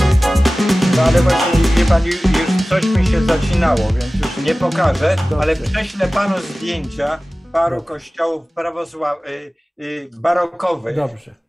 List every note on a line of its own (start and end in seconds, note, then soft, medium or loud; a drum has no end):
0.11 kick loud
0.11 shaker soft
0.22 0.32 E3 loud
0.22 0.32 B3 medium
0.22 0.32 C#4 medium
0.22 0.32 G#4 loud
0.22 ride medium
0.22 shaker medium
0.34 0.44 C#2 loud
0.34 high conga medium
0.34 shaker soft
0.46 snare loud
0.46 clap medium
0.46 ride medium
0.46 shaker soft
0.58 0.69 G#3 medium
0.58 snare medium
0.58 shaker soft
0.69 0.81 F#3 medium
0.69 snare loud
0.69 ride medium
0.69 high conga medium
0.69 shaker medium
0.82 0.91 F#3 loud
0.82 snare loud
0.82 ride medium
0.82 low conga medium
0.82 shaker soft
0.93 1.16 B2 medium
0.93 snare loud
0.93 ride medium
0.93 shaker soft
1.06 1.17 G#1 medium
1.06 snare loud
1.06 ride medium
1.06 shaker soft
1.16 1.28 B1 medium
1.16 1.29 B3 medium
1.16 snare medium
1.16 high conga medium
1.16 shaker medium
1.30 1.38 E3 medium
1.30 1.38 B3 medium
1.30 1.38 C#4 medium
1.30 1.38 G#4 loud
1.30 ride medium
1.30 shaker soft
1.40 clap loud
1.40 ride medium
1.40 shaker soft
1.53 1.62 G#1 medium
1.53 snare soft
1.53 high conga medium
1.53 low conga medium
1.53 shaker soft
1.64 1.84 G#1 medium
1.64 snare loud
1.64 ride medium
1.64 shaker medium
1.77 snare loud
1.77 ride medium
1.77 shaker soft
1.88 1.98 F#1 loud
1.88 kick loud
1.88 ride medium
1.88 high conga medium
2.11 ride medium
2.24 2.33 F#1 medium
2.24 2.29 F#3 medium
2.24 snare soft
2.24 high conga medium
2.35 snare loud
2.35 clap medium
2.35 ride medium
2.48 2.58 F#3 medium
2.48 snare medium
2.59 ride medium
2.59 high conga medium
2.71 low conga medium
2.82 2.94 A3 medium
2.82 ride medium
2.95 3.05 F#3 loud
2.95 kick medium
3.06 3.74 F#1 medium
3.06 3.28 A3 medium
3.06 kick medium
3.06 ride medium
3.06 high conga medium
3.29 3.35 C#4 loud
3.29 snare loud
3.29 clap loud
3.29 ride medium
3.43 snare soft
3.43 high conga medium
3.53 3.65 F#3 medium
3.53 kick loud
3.53 ride medium
3.65 3.74 B3 medium
3.77 3.87 F#1 medium
3.77 ride medium
3.77 high conga loud
3.90 kick loud
4.01 ride medium
4.13 4.22 F#1 loud
4.13 high conga medium
4.24 snare loud
4.24 clap loud
4.24 ride medium
4.37 4.47 C#4 medium
4.37 snare medium
4.48 4.59 B3 medium
4.48 ride medium
4.48 high conga medium
4.60 4.69 B3 medium
4.60 low conga medium
4.71 4.94 E3 medium
4.71 ride medium
4.84 5.39 F#2 medium
4.84 kick medium
4.95 5.07 E4 medium
4.95 snare loud
4.95 ride medium
4.95 high conga medium
5.19 clap loud
5.19 ride medium
5.32 kick medium
5.32 high conga medium
5.32 low conga medium
5.42 5.53 F#1 medium
5.42 kick medium
5.42 ride medium
5.55 5.64 E1 medium
5.55 ride soft
5.66 5.76 F#1 medium
5.66 kick loud
5.66 ride medium
5.90 ride medium
6.02 6.11 F#1 loud
6.02 6.07 F#3 medium
6.02 snare soft
6.13 snare loud
6.13 clap loud
6.13 ride medium
6.26 6.36 F#3 medium
6.26 snare soft
6.37 snare medium
6.37 ride medium
6.43 snare medium
6.43 ride medium
6.50 snare medium
6.50 ride medium
6.55 snare medium
6.55 ride medium
6.60 6.72 A3 medium
6.60 ride medium
6.73 6.84 F#3 loud
6.73 kick medium
6.84 7.52 F#1 medium
6.84 7.07 A3 medium
6.84 kick medium
6.84 ride medium
7.08 7.14 C#4 medium
7.08 snare loud
7.08 clap loud
7.08 ride medium
7.21 snare soft
7.31 7.43 F#3 medium
7.31 kick medium
7.31 ride medium
7.44 7.53 B3 medium
7.55 7.66 F#1 medium
7.55 ride medium
7.68 kick medium
7.79 ride medium
7.92 8.00 F#1 medium
8.02 snare loud
8.02 clap loud
8.02 ride medium
8.15 8.25 C#4 medium
8.15 snare medium
8.26 8.37 B3 medium
8.26 ride medium
8.39 8.47 B3 medium
8.49 8.72 E3 medium
8.49 ride medium
8.62 9.17 F#2 medium
8.62 kick medium
8.73 8.85 E4 medium
8.73 ride medium
8.86 kick medium
8.96 snare medium
8.96 clap loud
8.96 ride medium
9.09 snare soft
9.20 9.40 F#1 medium
9.20 snare medium
9.20 ride medium